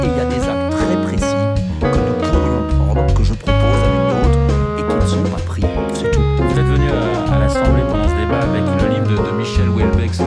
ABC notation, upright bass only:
X:1
M:3/4
L:1/8
Q:"Swing" 1/4=158
K:C#mix
V:1 name="Upright bass" clef=bass
D,,2 E,,2 F,,2 | G,,2 (3F,, D,, C,, E,,2 | D,,2 C,,2 F,,, z | G,,,2 B,,,2 C,,2 |
D,,2 F,,2 E,,2 | [K:Ebdor] E,,2 D,,2 C,,2 | B,,,2 C,, z (3D,, B,,, G,,, | E,,2 G,,2 A,,2 |
B,,2 G,,2 F,,2 |]